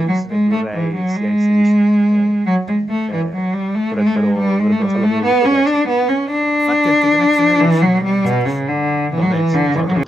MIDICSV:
0, 0, Header, 1, 2, 480
1, 0, Start_track
1, 0, Tempo, 436681
1, 2239, Tempo, 428878
1, 2718, Time_signature, 12, 3, 24, 8
1, 11189, End_track
2, 0, Start_track
2, 0, Title_t, "Cello"
2, 0, Program_c, 0, 42
2, 90, Note_on_c, 0, 54, 73
2, 178, Note_off_c, 0, 54, 0
2, 332, Note_on_c, 0, 56, 81
2, 563, Note_off_c, 0, 56, 0
2, 568, Note_on_c, 0, 57, 84
2, 656, Note_off_c, 0, 57, 0
2, 800, Note_on_c, 0, 52, 73
2, 1033, Note_off_c, 0, 52, 0
2, 1041, Note_on_c, 0, 54, 71
2, 1273, Note_off_c, 0, 54, 0
2, 1277, Note_on_c, 0, 56, 86
2, 2716, Note_on_c, 0, 54, 93
2, 2718, Note_off_c, 0, 56, 0
2, 2805, Note_off_c, 0, 54, 0
2, 2958, Note_on_c, 0, 56, 79
2, 3047, Note_off_c, 0, 56, 0
2, 3195, Note_on_c, 0, 57, 76
2, 3433, Note_off_c, 0, 57, 0
2, 3449, Note_on_c, 0, 52, 87
2, 3539, Note_off_c, 0, 52, 0
2, 3691, Note_on_c, 0, 54, 66
2, 3915, Note_on_c, 0, 55, 74
2, 3920, Note_off_c, 0, 54, 0
2, 4152, Note_off_c, 0, 55, 0
2, 4158, Note_on_c, 0, 57, 87
2, 4389, Note_on_c, 0, 56, 77
2, 4391, Note_off_c, 0, 57, 0
2, 4504, Note_off_c, 0, 56, 0
2, 4509, Note_on_c, 0, 57, 84
2, 4613, Note_on_c, 0, 56, 80
2, 4626, Note_off_c, 0, 57, 0
2, 4859, Note_off_c, 0, 56, 0
2, 4863, Note_on_c, 0, 55, 86
2, 5100, Note_off_c, 0, 55, 0
2, 5101, Note_on_c, 0, 56, 75
2, 5224, Note_off_c, 0, 56, 0
2, 5243, Note_on_c, 0, 57, 74
2, 5353, Note_on_c, 0, 55, 86
2, 5355, Note_off_c, 0, 57, 0
2, 5590, Note_off_c, 0, 55, 0
2, 5593, Note_on_c, 0, 57, 96
2, 5828, Note_off_c, 0, 57, 0
2, 5830, Note_on_c, 0, 59, 86
2, 6059, Note_off_c, 0, 59, 0
2, 6063, Note_on_c, 0, 61, 84
2, 6294, Note_on_c, 0, 62, 91
2, 6301, Note_off_c, 0, 61, 0
2, 6537, Note_on_c, 0, 59, 81
2, 6538, Note_off_c, 0, 62, 0
2, 6774, Note_off_c, 0, 59, 0
2, 6774, Note_on_c, 0, 61, 70
2, 7018, Note_off_c, 0, 61, 0
2, 7018, Note_on_c, 0, 62, 89
2, 8437, Note_off_c, 0, 62, 0
2, 8466, Note_on_c, 0, 52, 99
2, 8707, Note_off_c, 0, 52, 0
2, 8714, Note_on_c, 0, 54, 87
2, 8951, Note_on_c, 0, 55, 90
2, 8952, Note_off_c, 0, 54, 0
2, 9184, Note_off_c, 0, 55, 0
2, 9191, Note_on_c, 0, 47, 99
2, 9423, Note_on_c, 0, 49, 80
2, 9430, Note_off_c, 0, 47, 0
2, 9670, Note_off_c, 0, 49, 0
2, 9674, Note_on_c, 0, 50, 79
2, 10158, Note_off_c, 0, 50, 0
2, 10160, Note_on_c, 0, 52, 84
2, 10275, Note_on_c, 0, 54, 89
2, 10276, Note_off_c, 0, 52, 0
2, 10392, Note_on_c, 0, 52, 86
2, 10395, Note_off_c, 0, 54, 0
2, 10633, Note_off_c, 0, 52, 0
2, 10633, Note_on_c, 0, 50, 94
2, 10876, Note_off_c, 0, 50, 0
2, 10877, Note_on_c, 0, 52, 81
2, 10926, Note_off_c, 0, 52, 0
2, 11012, Note_on_c, 0, 54, 82
2, 11124, Note_off_c, 0, 54, 0
2, 11124, Note_on_c, 0, 49, 86
2, 11189, Note_off_c, 0, 49, 0
2, 11189, End_track
0, 0, End_of_file